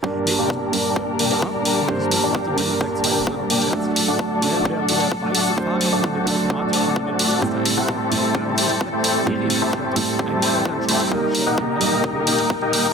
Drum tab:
HH |--o---o---oo--o-|--o---o---o---oo|--o---o---oo--o-|--o---o---o---oo|
BD |o---o---o---o---|o---o---o---o---|o---o---o---o---|o---o---o---o---|

HH |--o---o---oo--o-|--o---o---o---oo|--o---o---oo--o-|
BD |o---o---o---o---|o---o---o---o---|o---o---o---o---|